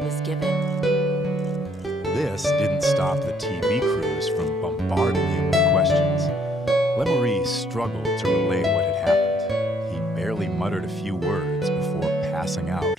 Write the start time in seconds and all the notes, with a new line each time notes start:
Already playing: D5
0.01 D3
0.42 F#3 C#5
0.83 G3 B4
1.25 F#3
1.65 F#2
1.85 G4
2.05 C#3 A4
2.45 D3 D5
2.83 C#3 C#5
3.24 A2
3.43 A4
3.63 A3 B4
3.82 G4
4.02 B3 A4
4.42 A3
4.79 F#2
4.97 G4
5.15 D3 A4
5.53 E3 E5
5.90 D3 D5
6.29 B2
6.67 B3 C#5
7.06 C#4 B4
7.46 B3
7.85 A2
8.05 A4
8.25 F#3 C#4 B4
8.64 G2 E5
9.07 G3 B3 D5
9.49 A2 C#5
9.94 E3
10.36 F#3
10.80 E3
11.22 D3 A4
11.62 F#3 B4
12.02 F#3 A3 C#5
12.43 F#3 B4
12.82 F#2 A4